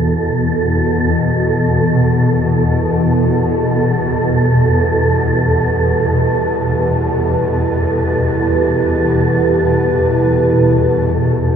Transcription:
Already playing: E2 B2 A4
1.94 E4
3.24 G4
3.90 B4
11.20 E2 B2 G4

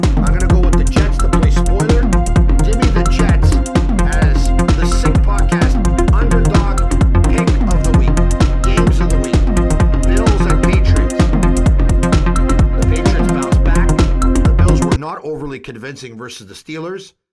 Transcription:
Already playing: C4 F4 C5 F5
0.03 kick, snare, closed hi-hat, percussion blips
0.17 D#3, mid tom
0.27 F1, closed hi-hat
0.40 F1, closed hi-hat
0.50 F3, kick, closed hi-hat
0.63 F1, percussion blips
0.73 F1 F3, closed hi-hat
0.87 closed hi-hat
0.96 F1 D#3, kick, snare, closed hi-hat, high woodblock
1.19 F1, closed hi-hat, high woodblock
1.33 F1 F3, closed hi-hat, percussion blips, high woodblock
1.43 kick, closed hi-hat
1.56 F3
1.66 F1, closed hi-hat
1.80 D#3, closed hi-hat
1.89 D#1, kick, snare, closed hi-hat
2.03 mid tom
2.13 G#1 F3, closed hi-hat
2.26 D#1, closed hi-hat
2.36 F3, kick, closed hi-hat
2.49 F1, percussion blips
2.59 F1 D#3, closed hi-hat
2.73 closed hi-hat
2.82 F1, kick, snare, closed hi-hat, high woodblock
2.96 F3
3.06 F1, closed hi-hat, high woodblock
3.19 F1 F3, closed hi-hat, percussion blips
3.29 kick, closed hi-hat
3.43 F2 D#3
3.52 G#1, closed hi-hat, percussion blips
3.66 closed hi-hat
3.75 F3, kick, snare, closed hi-hat, percussion blips
3.89 mid tom
3.99 F1 F3, closed hi-hat
4.12 F1, closed hi-hat
4.22 D#3, kick, closed hi-hat
4.36 F1, percussion blips
4.45 F1, closed hi-hat
4.59 F3, closed hi-hat
4.68 F1, kick, snare, closed hi-hat, high woodblock
4.82 F3
4.92 F1, closed hi-hat, high woodblock
5.05 F1 D#3, closed hi-hat, percussion blips, high woodblock
5.15 kick, closed hi-hat
5.38 F1, closed hi-hat
5.52 F3, closed hi-hat
5.61 D#1 C4, kick, snare, closed hi-hat
5.75 mid tom
5.85 G#1 F3, closed hi-hat
5.98 D#1 F4, closed hi-hat
6.08 kick, closed hi-hat
6.21 F1, percussion blips
6.31 F1 F3, closed hi-hat
6.41 D#3 D#5
6.45 closed hi-hat
6.54 F1 F3, kick, snare, closed hi-hat, high woodblock
6.78 F1, closed hi-hat, high woodblock
6.91 F1, closed hi-hat, percussion blips
7.01 kick, closed hi-hat
7.15 F2 F3
7.24 G#1 D#3, closed hi-hat, percussion blips
7.38 F3, closed hi-hat
7.47 kick, snare, closed hi-hat, percussion blips
7.61 mid tom
7.71 F1, closed hi-hat
7.84 F1, closed hi-hat
7.94 F3, kick, closed hi-hat
8.07 F1 D#3, percussion blips
8.17 F1 F3, closed hi-hat
8.31 closed hi-hat
8.40 F1, kick, snare, closed hi-hat, high woodblock
8.64 F1, closed hi-hat, high woodblock
8.77 F1 F3, closed hi-hat, percussion blips, high woodblock
8.87 D#3, kick, closed hi-hat
9.01 F3
9.10 F1, closed hi-hat
9.24 closed hi-hat
9.33 D#1, kick, snare, closed hi-hat
9.47 mid tom
9.57 G#1 F3, closed hi-hat
9.70 D#1 D#3, closed hi-hat
9.80 F3, kick, closed hi-hat
9.93 F1, percussion blips
10.03 F1, closed hi-hat
10.17 closed hi-hat
10.26 F1, kick, snare, closed hi-hat, high woodblock
10.40 F3
10.50 F1 D#3, closed hi-hat, high woodblock
10.63 F1 F3, closed hi-hat, percussion blips
10.73 kick, closed hi-hat
10.87 F2
10.96 G#1, closed hi-hat, percussion blips
11.10 closed hi-hat
11.19 F3, kick, snare, closed hi-hat, percussion blips
11.33 D#3, mid tom
11.43 F1 F3, closed hi-hat
11.56 F1, closed hi-hat
11.66 kick, closed hi-hat
11.80 F1, percussion blips
11.89 F1, kick, closed hi-hat
12.03 F3, closed hi-hat
12.12 F1 D#3, kick, snare, closed hi-hat, high woodblock
12.26 F3
12.36 F1, closed hi-hat, high woodblock
12.49 F1, closed hi-hat, percussion blips, high woodblock
12.59 kick, closed hi-hat, swell
12.82 F2, kick, closed hi-hat
12.96 closed hi-hat
13.06 G3, kick, snare, closed hi-hat
13.19 F3, mid tom
13.29 F3, closed hi-hat
13.43 closed hi-hat
13.52 kick, closed hi-hat
13.66 F1, percussion blips
13.75 F1 F3, closed hi-hat
13.85 D#3 F5, closed hi-hat
13.99 F1 F3, kick, snare, closed hi-hat, high woodblock
14.22 F1, closed hi-hat, high woodblock
14.35 F1, closed hi-hat, percussion blips
14.45 kick, closed hi-hat
14.59 F2 F3
14.68 G#1 D#3, closed hi-hat, percussion blips
14.82 F3, closed hi-hat
14.92 kick, snare, closed hi-hat, percussion blips

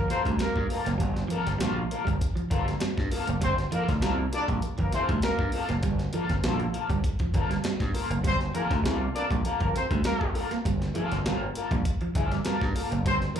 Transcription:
0.08 A#3 C4 F4 A4 C5, muted clean electric guitar stroke, snare, closed hi-hat
0.24 D2 G3, muted clean electric guitar stroke, kick, closed hi-hat
0.39 G3 A#3 A#4, muted clean electric guitar stroke, snare, closed hi-hat
0.56 G2, muted clean electric guitar stroke, kick
0.69 A#3 F4 A4, muted clean electric guitar stroke, open hi-hat
0.85 F#1 A#3, muted clean electric guitar stroke, snare, closed hi-hat
0.98 G1 G3, kick, closed hi-hat
1.14 muted clean electric guitar stroke, snare, closed hi-hat
1.28 F3 A#3 F4, closed hi-hat
1.32 A4
1.47 G1, snare, closed hi-hat
1.58 A#1 G3 A#3, snare, closed hi-hat
1.63 F4 A4
1.77 muted clean electric guitar stroke
1.91 A#3 F4 A4, closed hi-hat
2.05 G1 G3, muted clean electric guitar stroke, kick, closed hi-hat
2.21 muted clean electric guitar stroke, kick, closed hi-hat
2.36 F3, muted clean electric guitar stroke, closed hi-hat
2.50 G1 A#3 F4 A4, muted clean electric guitar stroke, kick, closed hi-hat
2.65 G3, muted clean electric guitar stroke, snare, closed hi-hat
2.80 G3, muted clean electric guitar stroke, snare, closed hi-hat
2.97 G2, muted clean electric guitar stroke, kick, snare
3.11 A#3 F4 A4, muted clean electric guitar stroke, open hi-hat
3.27 F#1 A#3, muted clean electric guitar stroke, closed hi-hat
3.41 G1 G3 C4 C5, kick, closed hi-hat
3.57 muted clean electric guitar stroke, snare, closed hi-hat
3.72 F3 A#3 F4 A4 A#4, closed hi-hat
3.89 D2, kick, snare, closed hi-hat
4.02 C2 G3 A#3 F4 A4, snare, closed hi-hat
4.18 muted clean electric guitar stroke
4.32 A#3 D4 F4 A4 D5, snare, closed hi-hat
4.48 A#1 G3, muted clean electric guitar stroke, kick, closed hi-hat
4.62 muted clean electric guitar stroke, closed hi-hat
4.78 G1 F3 A#3 A#4, muted clean electric guitar stroke, kick, closed hi-hat
4.92 A#3 C4 F4 A4 C5, muted clean electric guitar stroke, snare, closed hi-hat
5.09 D2 G3, muted clean electric guitar stroke, kick, closed hi-hat
5.22 G3 A#3 A#4, muted clean electric guitar stroke, snare, closed hi-hat
5.39 G2, muted clean electric guitar stroke, kick
5.52 A#3 F4 A4, muted clean electric guitar stroke, open hi-hat
5.69 F#1 A#3, muted clean electric guitar stroke, snare, closed hi-hat
5.83 G1 G3, kick, closed hi-hat
5.99 muted clean electric guitar stroke, snare, closed hi-hat
6.13 F3 A#3 F4 A4, closed hi-hat
6.29 G1, kick, snare, closed hi-hat
6.44 A#1 G3 A#3 F4 A4, snare, closed hi-hat
6.59 muted clean electric guitar stroke, closed hi-hat
6.73 A#3 F4 A4, closed hi-hat
6.89 G1 G3, muted clean electric guitar stroke, kick, closed hi-hat
7.04 muted clean electric guitar stroke, kick, closed hi-hat
7.19 F3, muted clean electric guitar stroke, kick, closed hi-hat
7.34 G1 A#3 F4 A4, muted clean electric guitar stroke, kick, closed hi-hat
7.49 G3, muted clean electric guitar stroke, snare, closed hi-hat
7.64 G3, muted clean electric guitar stroke, snare, closed hi-hat
7.80 G2, kick, snare, closed hi-hat
7.94 A#3 F4 A4, muted clean electric guitar stroke, open hi-hat
8.10 F#1 A#3, muted clean electric guitar stroke, closed hi-hat
8.24 G1 G3 C4 C5, kick, closed hi-hat
8.40 muted clean electric guitar stroke, snare, closed hi-hat
8.54 F3 A#3 F4 A4 A#4, closed hi-hat
8.71 D2, kick, snare, closed hi-hat
8.84 C2 G3 A#3 F4 A4, snare, closed hi-hat
9.01 muted clean electric guitar stroke
9.14 A#3 D4 F4 A4 D5, snare, closed hi-hat
9.30 A#1 G3, muted clean electric guitar stroke, kick, closed hi-hat
9.44 A#3 F4 A4, closed hi-hat
9.60 G1 F3 A#3 A#4, kick, closed hi-hat
9.75 C4 C5, muted clean electric guitar stroke, snare, closed hi-hat
9.91 D2 G3, muted clean electric guitar stroke, kick, closed hi-hat
10.04 G3 A#3 A#4, muted clean electric guitar stroke, snare, closed hi-hat
10.21 muted clean electric guitar stroke, kick
10.34 A#3 F4 A4, muted clean electric guitar stroke, open hi-hat
10.51 A#3, muted clean electric guitar stroke, snare, closed hi-hat
10.65 G1 G3, kick, closed hi-hat
10.82 muted clean electric guitar stroke, snare, closed hi-hat
10.94 F3 A#3 F4 A4, closed hi-hat
11.12 G1, snare, closed hi-hat
11.25 G1 G3 A#3 F4 A4, snare, closed hi-hat
11.41 muted clean electric guitar stroke
11.55 A#3 F4 A4, closed hi-hat
11.71 A#1 G3, muted clean electric guitar stroke, kick, closed hi-hat
11.85 muted clean electric guitar stroke, kick, closed hi-hat
12.01 F3, muted clean electric guitar stroke, closed hi-hat
12.15 G1 A#3 F4 A4, muted clean electric guitar stroke, kick, closed hi-hat
12.32 G3, muted clean electric guitar stroke, snare, closed hi-hat
12.44 G3 A#3 F4 A4, snare, closed hi-hat
12.61 G2, muted clean electric guitar stroke, kick, snare
12.75 A#3 F4 A4, muted clean electric guitar stroke, open hi-hat
12.91 F#1 A#3, muted clean electric guitar stroke, closed hi-hat
13.06 G1 G3 C4 C5, kick, closed hi-hat
13.21 muted clean electric guitar stroke, snare, closed hi-hat
13.34 F3 A#3 F4 A4 A#4, closed hi-hat

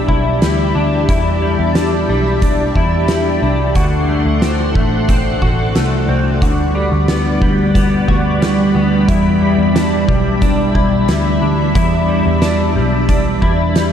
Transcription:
Already playing: E2 G3 D4 G4 D5 E5 B5
0.08 B1 E4, kick
0.42 D2 G3, snare, closed hi-hat
0.75 D2 D4
1.09 E2 E4 A5, kick, closed hi-hat
1.42 G3
1.59 E2
1.75 D4, snare, closed hi-hat
2.08 B1 G3
2.42 D4, kick, closed hi-hat
2.75 E2 E4, kick
3.08 G3, snare, closed hi-hat
3.42 C2 D4
3.75 D2 D3 F#4 A4 D5 F#5 C6, kick, closed hi-hat
4.09 A3
4.25 D2
4.42 C4, snare, closed hi-hat
4.75 A1 A3, kick
5.09 C4, kick, closed hi-hat
5.42 A1 F#4, kick
5.75 C2 A3, snare, closed hi-hat
6.09 C2 C4
6.42 D2 D3 G3 F#4 F#5 B5, kick, closed hi-hat
6.75 G3
6.92 D2
7.08 B3, snare, closed hi-hat
7.42 D2 G3, kick
7.74 B3, kick, closed hi-hat
8.08 D2 F#4, kick
8.41 G3, snare, closed hi-hat
8.75 D2 B3
9.08 E2 E4 E5, kick, closed hi-hat
9.42 G3
9.58 E2
9.75 D4, snare, closed hi-hat
10.08 B1 G3, kick
10.42 D4, kick, closed hi-hat
10.75 B1 E4, kick
11.08 D2 G3, snare, closed hi-hat
11.42 D2 D4
11.75 E2 E4, kick, closed hi-hat
12.09 G3
12.26 E2
12.42 D4, snare, closed hi-hat
12.76 B1 G3
13.09 D4, kick, closed hi-hat
13.42 E2 E4, kick
13.75 G3, snare, closed hi-hat

